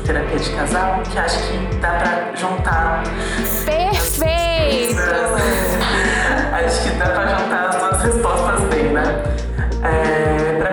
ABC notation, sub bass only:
X:1
M:4/4
L:1/16
Q:"Swing 16ths" 1/4=90
K:Gdor
V:1 name="Sub bass" clef=bass
F,,,6- F,,, G,,,4- G,,, z3 E,,, | F,,,6- F,,, G,,,4- G,,, z3 ^F,,, | G,,,6- G,,, B,,,4- B,,, z3 ^F,,, | G,,,6- G,,, B,,,4- B,,, z3 E,,, |]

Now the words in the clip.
terapia de casal, que acho que dá para juntar. Perfeito! acho que dá para juntar as duas respostas bem, né? É, para